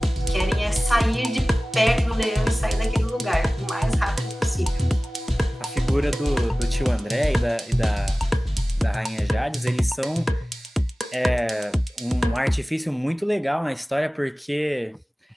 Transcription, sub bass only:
0, 0, Header, 1, 2, 480
1, 0, Start_track
1, 0, Tempo, 487805
1, 990, Time_signature, 4, 2, 24, 8
1, 13253, End_track
2, 0, Start_track
2, 0, Title_t, "Sub bass"
2, 0, Program_c, 0, 38
2, 157, Note_on_c, 0, 31, 88
2, 244, Note_off_c, 0, 31, 0
2, 269, Note_on_c, 0, 28, 107
2, 369, Note_off_c, 0, 28, 0
2, 397, Note_on_c, 0, 28, 93
2, 484, Note_off_c, 0, 28, 0
2, 637, Note_on_c, 0, 31, 100
2, 724, Note_off_c, 0, 31, 0
2, 748, Note_on_c, 0, 28, 90
2, 876, Note_on_c, 0, 26, 98
2, 890, Note_off_c, 0, 28, 0
2, 963, Note_off_c, 0, 26, 0
2, 1357, Note_on_c, 0, 28, 107
2, 1539, Note_off_c, 0, 28, 0
2, 1838, Note_on_c, 0, 26, 90
2, 1924, Note_off_c, 0, 26, 0
2, 2077, Note_on_c, 0, 30, 97
2, 2164, Note_off_c, 0, 30, 0
2, 2318, Note_on_c, 0, 28, 84
2, 2404, Note_off_c, 0, 28, 0
2, 2558, Note_on_c, 0, 28, 95
2, 2644, Note_off_c, 0, 28, 0
2, 2670, Note_on_c, 0, 28, 95
2, 2859, Note_off_c, 0, 28, 0
2, 3278, Note_on_c, 0, 28, 102
2, 3460, Note_off_c, 0, 28, 0
2, 3759, Note_on_c, 0, 26, 83
2, 3845, Note_off_c, 0, 26, 0
2, 3997, Note_on_c, 0, 31, 87
2, 4084, Note_off_c, 0, 31, 0
2, 4477, Note_on_c, 0, 40, 96
2, 4564, Note_off_c, 0, 40, 0
2, 4588, Note_on_c, 0, 28, 105
2, 4688, Note_off_c, 0, 28, 0
2, 4717, Note_on_c, 0, 40, 96
2, 4804, Note_off_c, 0, 40, 0
2, 5198, Note_on_c, 0, 28, 106
2, 5379, Note_off_c, 0, 28, 0
2, 5678, Note_on_c, 0, 26, 83
2, 5764, Note_off_c, 0, 26, 0
2, 5918, Note_on_c, 0, 30, 98
2, 6004, Note_off_c, 0, 30, 0
2, 6158, Note_on_c, 0, 28, 85
2, 6244, Note_off_c, 0, 28, 0
2, 6398, Note_on_c, 0, 28, 94
2, 6484, Note_off_c, 0, 28, 0
2, 6509, Note_on_c, 0, 28, 99
2, 6698, Note_off_c, 0, 28, 0
2, 7117, Note_on_c, 0, 28, 102
2, 7299, Note_off_c, 0, 28, 0
2, 7596, Note_on_c, 0, 26, 85
2, 7683, Note_off_c, 0, 26, 0
2, 7837, Note_on_c, 0, 31, 86
2, 7924, Note_off_c, 0, 31, 0
2, 7949, Note_on_c, 0, 28, 107
2, 8049, Note_off_c, 0, 28, 0
2, 8077, Note_on_c, 0, 28, 94
2, 8164, Note_off_c, 0, 28, 0
2, 8317, Note_on_c, 0, 31, 101
2, 8404, Note_off_c, 0, 31, 0
2, 8429, Note_on_c, 0, 28, 93
2, 8557, Note_on_c, 0, 26, 102
2, 8572, Note_off_c, 0, 28, 0
2, 8644, Note_off_c, 0, 26, 0
2, 13253, End_track
0, 0, End_of_file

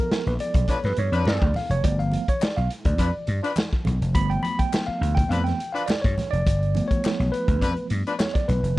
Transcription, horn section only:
0, 0, Header, 1, 2, 480
1, 0, Start_track
1, 0, Tempo, 578035
1, 1528, Time_signature, 4, 2, 24, 8
1, 7294, End_track
2, 0, Start_track
2, 0, Title_t, "Horn section"
2, 0, Program_c, 0, 61
2, 568, Note_on_c, 0, 53, 84
2, 571, Note_on_c, 0, 62, 76
2, 575, Note_on_c, 0, 71, 88
2, 650, Note_off_c, 0, 53, 0
2, 651, Note_off_c, 0, 62, 0
2, 654, Note_off_c, 0, 71, 0
2, 934, Note_on_c, 0, 62, 89
2, 935, Note_on_c, 0, 71, 97
2, 936, Note_on_c, 0, 53, 83
2, 1234, Note_off_c, 0, 62, 0
2, 1235, Note_off_c, 0, 53, 0
2, 1235, Note_off_c, 0, 71, 0
2, 2477, Note_on_c, 0, 53, 88
2, 2479, Note_on_c, 0, 62, 78
2, 2482, Note_on_c, 0, 71, 89
2, 2562, Note_off_c, 0, 53, 0
2, 2563, Note_off_c, 0, 62, 0
2, 2565, Note_off_c, 0, 71, 0
2, 2848, Note_on_c, 0, 53, 92
2, 2852, Note_on_c, 0, 62, 92
2, 2852, Note_on_c, 0, 71, 88
2, 2922, Note_off_c, 0, 53, 0
2, 2925, Note_off_c, 0, 62, 0
2, 2925, Note_off_c, 0, 71, 0
2, 4407, Note_on_c, 0, 53, 75
2, 4411, Note_on_c, 0, 71, 86
2, 4414, Note_on_c, 0, 62, 77
2, 4488, Note_off_c, 0, 53, 0
2, 4491, Note_off_c, 0, 71, 0
2, 4493, Note_off_c, 0, 62, 0
2, 4766, Note_on_c, 0, 53, 83
2, 4769, Note_on_c, 0, 71, 93
2, 4772, Note_on_c, 0, 62, 89
2, 4841, Note_off_c, 0, 53, 0
2, 4843, Note_off_c, 0, 71, 0
2, 4845, Note_off_c, 0, 62, 0
2, 6324, Note_on_c, 0, 62, 80
2, 6326, Note_on_c, 0, 53, 82
2, 6327, Note_on_c, 0, 71, 90
2, 6406, Note_off_c, 0, 62, 0
2, 6408, Note_off_c, 0, 53, 0
2, 6408, Note_off_c, 0, 71, 0
2, 6693, Note_on_c, 0, 53, 84
2, 6693, Note_on_c, 0, 62, 86
2, 6696, Note_on_c, 0, 71, 99
2, 6765, Note_off_c, 0, 53, 0
2, 6766, Note_off_c, 0, 62, 0
2, 6768, Note_off_c, 0, 71, 0
2, 7294, End_track
0, 0, End_of_file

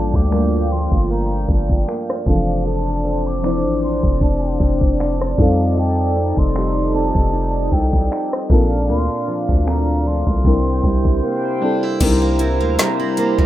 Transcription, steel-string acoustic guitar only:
0, 0, Header, 1, 2, 480
1, 0, Start_track
1, 0, Key_signature, -1, "major"
1, 0, Tempo, 779221
1, 1635, Time_signature, 4, 2, 24, 8
1, 8287, End_track
2, 0, Start_track
2, 0, Title_t, "Steel-string acoustic guitar"
2, 0, Program_c, 0, 25
2, 0, Note_on_c, 0, 43, 80
2, 0, Note_on_c, 0, 53, 57
2, 0, Note_on_c, 0, 62, 68
2, 196, Note_on_c, 0, 58, 62
2, 434, Note_off_c, 0, 53, 0
2, 436, Note_on_c, 0, 53, 58
2, 668, Note_off_c, 0, 58, 0
2, 676, Note_on_c, 0, 58, 61
2, 914, Note_off_c, 0, 53, 0
2, 916, Note_on_c, 0, 53, 63
2, 1149, Note_off_c, 0, 58, 0
2, 1156, Note_on_c, 0, 58, 62
2, 1394, Note_off_c, 0, 53, 0
2, 1397, Note_on_c, 0, 53, 79
2, 1447, Note_off_c, 0, 43, 0
2, 1448, Note_off_c, 0, 58, 0
2, 1634, Note_off_c, 0, 53, 0
2, 1636, Note_on_c, 0, 53, 77
2, 1640, Note_on_c, 0, 69, 65
2, 1875, Note_off_c, 0, 62, 0
2, 1876, Note_on_c, 0, 60, 60
2, 2115, Note_on_c, 0, 62, 65
2, 2353, Note_off_c, 0, 60, 0
2, 2355, Note_on_c, 0, 60, 60
2, 2588, Note_off_c, 0, 62, 0
2, 2595, Note_on_c, 0, 62, 65
2, 2832, Note_off_c, 0, 60, 0
2, 2834, Note_on_c, 0, 60, 66
2, 3069, Note_off_c, 0, 62, 0
2, 3076, Note_on_c, 0, 62, 62
2, 3313, Note_off_c, 0, 53, 0
2, 3315, Note_on_c, 0, 53, 87
2, 3368, Note_off_c, 0, 62, 0
2, 3553, Note_off_c, 0, 53, 0
2, 3555, Note_on_c, 0, 53, 80
2, 3557, Note_off_c, 0, 69, 0
2, 3559, Note_on_c, 0, 69, 67
2, 3792, Note_off_c, 0, 60, 0
2, 3795, Note_on_c, 0, 60, 59
2, 4035, Note_on_c, 0, 63, 66
2, 4269, Note_off_c, 0, 60, 0
2, 4276, Note_on_c, 0, 60, 61
2, 4507, Note_off_c, 0, 63, 0
2, 4515, Note_on_c, 0, 63, 70
2, 4749, Note_off_c, 0, 60, 0
2, 4756, Note_on_c, 0, 60, 66
2, 4988, Note_off_c, 0, 63, 0
2, 4996, Note_on_c, 0, 63, 66
2, 5236, Note_on_c, 0, 46, 85
2, 5287, Note_off_c, 0, 53, 0
2, 5288, Note_off_c, 0, 60, 0
2, 5288, Note_off_c, 0, 63, 0
2, 5289, Note_off_c, 0, 69, 0
2, 5468, Note_off_c, 0, 46, 0
2, 5475, Note_on_c, 0, 46, 82
2, 5479, Note_on_c, 0, 62, 70
2, 5715, Note_on_c, 0, 53, 60
2, 5955, Note_on_c, 0, 57, 66
2, 6188, Note_off_c, 0, 53, 0
2, 6195, Note_on_c, 0, 53, 62
2, 6432, Note_off_c, 0, 46, 0
2, 6435, Note_on_c, 0, 48, 87
2, 6487, Note_off_c, 0, 53, 0
2, 6487, Note_off_c, 0, 57, 0
2, 6489, Note_off_c, 0, 62, 0
2, 6675, Note_on_c, 0, 55, 65
2, 6915, Note_on_c, 0, 58, 64
2, 7156, Note_on_c, 0, 62, 66
2, 7286, Note_off_c, 0, 62, 0
2, 7286, Note_on_c, 0, 64, 57
2, 7389, Note_off_c, 0, 48, 0
2, 7396, Note_on_c, 0, 48, 79
2, 7448, Note_off_c, 0, 64, 0
2, 7523, Note_off_c, 0, 58, 0
2, 7526, Note_on_c, 0, 58, 60
2, 7636, Note_on_c, 0, 64, 64
2, 7762, Note_off_c, 0, 58, 0
2, 7765, Note_on_c, 0, 58, 59
2, 7873, Note_off_c, 0, 55, 0
2, 7876, Note_on_c, 0, 55, 66
2, 7998, Note_off_c, 0, 64, 0
2, 8005, Note_on_c, 0, 64, 64
2, 8115, Note_off_c, 0, 58, 0
2, 8117, Note_on_c, 0, 58, 67
2, 8243, Note_off_c, 0, 55, 0
2, 8246, Note_on_c, 0, 55, 64
2, 8287, Note_off_c, 0, 48, 0
2, 8287, Note_off_c, 0, 55, 0
2, 8287, Note_off_c, 0, 58, 0
2, 8287, Note_off_c, 0, 64, 0
2, 8287, End_track
0, 0, End_of_file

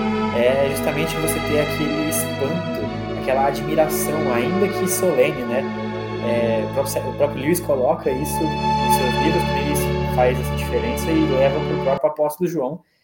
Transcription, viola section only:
0, 0, Header, 1, 2, 480
1, 0, Start_track
1, 0, Key_signature, 2, "major"
1, 0, Tempo, 1142857
1, 678, Tempo, 1271186
1, 1153, Time_signature, 4, 2, 24, 8
1, 1638, Tempo, 1293103
1, 3078, Tempo, 1156069
1, 4038, Tempo, 1094891
1, 4752, End_track
2, 0, Start_track
2, 0, Title_t, "Viola section"
2, 0, Program_c, 0, 48
2, 0, Note_on_c, 0, 57, 81
2, 189, Note_off_c, 0, 57, 0
2, 193, Note_on_c, 0, 59, 77
2, 671, Note_off_c, 0, 59, 0
2, 683, Note_on_c, 0, 59, 74
2, 1146, Note_off_c, 0, 59, 0
2, 1150, Note_on_c, 0, 57, 66
2, 2111, Note_off_c, 0, 57, 0
2, 2116, Note_on_c, 0, 57, 73
2, 2983, Note_off_c, 0, 57, 0
2, 3075, Note_on_c, 0, 66, 74
2, 3076, Note_on_c, 0, 54, 68
2, 4019, Note_off_c, 0, 54, 0
2, 4019, Note_off_c, 0, 66, 0
2, 4039, Note_on_c, 0, 66, 76
2, 4040, Note_on_c, 0, 54, 76
2, 4752, Note_off_c, 0, 54, 0
2, 4752, Note_off_c, 0, 66, 0
2, 4752, End_track
0, 0, End_of_file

